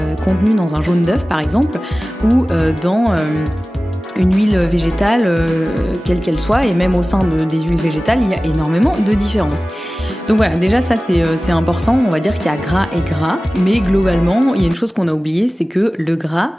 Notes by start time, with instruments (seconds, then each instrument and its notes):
Already playing: grand piano C#4 D4 F#4 G#4 D5 E5
0.00 analog synth bass D2, grand piano A4 F#5, closed hi-hat
0.17 analog synth bass D#2, horn section B3 D4 F#4 A4, grand piano F#4 D5, closed hi-hat
0.28 analog synth bass E2, horn section B3 D4 E4 G#4, grand piano B3 D4 F#4 G#4, closed hi-hat
0.46 closed hi-hat
0.57 closed hi-hat
0.75 analog synth bass D2, closed hi-hat
0.86 grand piano B3 D4 F#4 G#4, snare, clap, closed hi-hat
1.04 analog synth bass E2, horn section B3 D4 E4 G#4, closed hi-hat
1.15 analog synth bass E2, kick, closed hi-hat
1.33 closed hi-hat
1.44 analog synth bass E2, grand piano B3 D4 F#4 B4, kick, closed hi-hat
1.62 closed hi-hat
1.72 horn section B3 D4 E4 G#4, closed hi-hat
1.91 analog synth bass D2, kick, closed hi-hat
2.02 grand piano B3 D4 F#4 B4, snare, clap, closed hi-hat
2.19 analog synth bass B1, horn section B3 D4 E4 G#4, closed hi-hat
2.30 analog synth bass E2, closed hi-hat
2.48 analog synth bass F2, horn section B3 D4 E4 G#4, closed hi-hat
2.59 analog synth bass F#2, horn section A#3 C#4 E4 F#4, grand piano A#3 C#4 E4 G#4, kick, closed hi-hat
2.77 closed hi-hat
2.88 closed hi-hat
3.06 analog synth bass E2, closed hi-hat
3.17 grand piano A#3 C#4 E4 G#4, snare, clap, closed hi-hat
3.35 analog synth bass F#2, horn section A#3 C#4 E4 F#4, closed hi-hat
3.46 analog synth bass F#2, kick, closed hi-hat
3.64 closed hi-hat
3.75 analog synth bass F#2, grand piano A#3 C#4 E4 G#4, kick, closed hi-hat
3.93 closed hi-hat
4.03 horn section A#3 C#4 E4 F#4, closed hi-hat
4.22 analog synth bass E2, kick, closed hi-hat
4.32 snare, clap, closed hi-hat
4.50 analog synth bass C#2, horn section A#3 C#4 E4 F#4, grand piano C#4 A#4, kick, closed hi-hat
4.61 analog synth bass G1, grand piano E4 C#5, closed hi-hat
4.79 analog synth bass G#1, horn section A#3 C#4 E4 F#4, grand piano G#4 E5, closed hi-hat
4.90 analog synth bass A1, horn section A3 C#4 E4 G#4, grand piano B3 C#4 E4 G#4, closed hi-hat
5.08 closed hi-hat
5.19 closed hi-hat
5.37 analog synth bass G#1, kick, snare, closed hi-hat
5.48 grand piano B3 C#4 E4 B4, snare, clap, closed hi-hat
5.65 analog synth bass A1, horn section A3 C#4 E4 G#4, closed hi-hat
5.77 analog synth bass A1, kick, open hi-hat
5.94 snare, closed hi-hat
6.05 analog synth bass A1, grand piano B3 C#4 E4 G#4, kick, closed hi-hat
6.24 closed hi-hat
6.34 analog synth bass G#1, horn section A3 C#4 E4 G#4, closed hi-hat
6.52 analog synth bass F#1, kick, closed hi-hat
6.63 grand piano B3 C#4 E4 G#4, snare, clap, closed hi-hat
6.81 analog synth bass G#1, horn section A3 C#4 E4 G#4, closed hi-hat
6.92 analog synth bass A1, open hi-hat
7.10 analog synth bass A#1, horn section A3 C#4 E4 G#4, closed hi-hat
7.20 analog synth bass B1, horn section B3 D4 F#4 A4, grand piano C#4 D4 F#4 A4, analog synth pad B4 F#5 A5 D6, kick, closed hi-hat
7.39 closed hi-hat
7.50 closed hi-hat
7.67 analog synth bass A1, closed hi-hat
7.78 grand piano C#4 D4 F#4 G#4, snare, clap, closed hi-hat
7.86 grand piano A4
7.96 analog synth bass B1, horn section B3 D4 F#4 A4, closed hi-hat
8.07 analog synth bass B1, kick, closed hi-hat
8.25 closed hi-hat
8.36 analog synth bass B1, grand piano C#4 D4 F#4 B4, kick, closed hi-hat
8.54 closed hi-hat
8.65 horn section B3 D4 F#4 A4, closed hi-hat
8.83 analog synth bass A1, kick, closed hi-hat
8.94 snare, clap, closed hi-hat
9.11 analog synth bass F#1, horn section B3 D4 F#4 A4, grand piano C#4 A4, kick, closed hi-hat
9.23 analog synth bass D2, grand piano E4 C#5, closed hi-hat
9.40 analog synth bass D#2, horn section B3 D4 F#4 A4, grand piano F#4 D5, closed hi-hat
9.51 analog synth bass E2, horn section B3 D4 E4 G#4, grand piano B3 D4 F#4 G#4, analog synth pad E5 G#5, closed hi-hat
9.69 closed hi-hat
9.80 closed hi-hat
9.98 analog synth bass D2, closed hi-hat
10.09 grand piano B3 D4 F#4 G#4, snare, clap, closed hi-hat
10.27 analog synth bass E2, horn section B3 D4 E4 G#4, closed hi-hat
10.38 analog synth bass E2, kick, closed hi-hat
10.56 closed hi-hat
10.67 analog synth bass E2, grand piano B3 D4 F#4 G#4, kick, closed hi-hat
10.85 closed hi-hat
10.96 horn section B3 D4 E4 G#4, closed hi-hat
11.14 analog synth bass D2, kick, closed hi-hat
11.25 grand piano B3 D4 F#4 B4 B5, snare, clap, closed hi-hat
11.42 analog synth bass B1, horn section B3 D4 E4 G#4, closed hi-hat
11.53 analog synth bass E2, closed hi-hat
11.71 analog synth bass F2, horn section B3 D4 E4 G#4, closed hi-hat
11.82 analog synth bass F#2, grand piano A3 C#4 E4 G#4, horn section A#3 C#4 E4 F#4, analog synth pad A#4 F#5 C#6, kick, closed hi-hat
11.89 grand piano A#3
12.00 closed hi-hat
12.12 closed hi-hat
12.29 analog synth bass E2, closed hi-hat
12.40 grand piano A#3 C#4 E4 G#4, snare, clap, closed hi-hat
12.58 analog synth bass F#2, horn section A#3 C#4 E4 F#4, closed hi-hat
12.69 analog synth bass F#2, kick, closed hi-hat
12.87 closed hi-hat
12.97 analog synth bass F#2, grand piano A#3 C#4 E4 G#4, kick, closed hi-hat
13.16 closed hi-hat
13.26 horn section A#3 C#4 E4 F#4, closed hi-hat
13.45 analog synth bass E2, kick, closed hi-hat
13.55 grand piano A3 C#4 E4 G#4, snare, clap, closed hi-hat
13.62 grand piano A#3
13.73 analog synth bass C#2, horn section A#3 C#4 E4 F#4, kick, closed hi-hat
13.84 analog synth bass G1, closed hi-hat
14.02 analog synth bass G#1, horn section A#3 C#4 E4 F#4, closed hi-hat
14.13 analog synth bass A1, horn section A3 C#4 E4 G#4, analog synth pad A3 G#5, grand piano B3 C4 E4 G#4, closed hi-hat
14.20 grand piano C#4
14.31 closed hi-hat
14.42 closed hi-hat
14.60 analog synth bass G#1, kick, snare, closed hi-hat
14.71 grand piano B3 C#4, snare, closed hi-hat